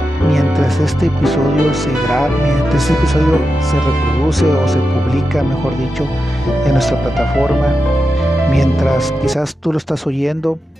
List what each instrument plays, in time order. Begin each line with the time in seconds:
Already playing: fingered electric bass D2, grand piano D3 C4 D4 F#4 A4, horn section F#3 F#4, tonewheel organ F#3 A3 C4 D4 F#5
0.20 fingered electric bass F#2, horn section F#3 A3 C4 F#4, grand piano C4 D4 F#4 A4
0.90 fingered electric bass F#1
1.23 fingered electric bass G1, grand piano G2 B3 D4 E4 G4, tonewheel organ E3 G3 B3 D4 E4
1.59 horn section A3 A4
1.94 horn section B3 B4
2.28 fingered electric bass B1, grand piano B3 D4 E4 A4, horn section D4 D5
2.64 horn section B3 D4 E4 B4
2.98 fingered electric bass C#2
3.32 fingered electric bass D2, grand piano D3 C4 D4 F#4 A4, tonewheel organ F#3 A3 C4 F#4, horn section C4 F#4 A4 C5
4.37 fingered electric bass F#2, grand piano C4 D4 F#4 G4, horn section D4 F#4 A4 D5
4.45 grand piano A4
5.06 fingered electric bass F#1
5.39 fingered electric bass G1, tonewheel organ E3 A3 B3 D4 G5, grand piano E3 A3 B3, string section E5 G5 A5 B5
6.10 fingered electric bass B1
6.45 fingered electric bass B1, grand piano F3 A3 B3 D5, tonewheel organ F3 G3, string section F4 D5
6.73 grand piano F5
6.80 fingered electric bass A#1, grand piano E5
7.14 fingered electric bass B1, grand piano F5
7.34 grand piano E5
7.49 fingered electric bass C2, tonewheel organ C3 E3 A3, grand piano E3 A3 D4 D5, string section E5 A5 C6
7.86 grand piano C5
8.19 fingered electric bass E2, grand piano D5
8.38 grand piano E5
8.54 fingered electric bass E2, grand piano D3 G#3 C4, tonewheel organ G#3, string section G#4
8.89 fingered electric bass G1, grand piano C5
9.23 fingered electric bass G#1, grand piano G#4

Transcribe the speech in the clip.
mientras este episodio se graba, mientras este episodio se reproduce o se publica, mejor dicho, en nuestra plataforma, mientras quizás tú lo estás oyendo,